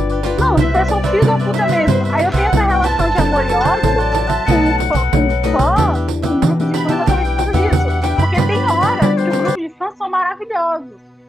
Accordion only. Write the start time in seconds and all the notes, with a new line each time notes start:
0.58 E5
0.89 D5
1.55 E5
1.89 C5
2.06 E5
2.35 F#5
2.71 G5
2.85 A5
6.74 B5
6.89 A5
7.08 G5
7.54 F#5
8.03 G5
8.18 B5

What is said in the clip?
Não, o pessoal filho da puta mesmo. Aí eu tenho essa relação de amor e ódio com fã, com fã, com grupo de fãs exatamente por causa disso. Porque tem horas que o grupo de fãs são maravilhosos.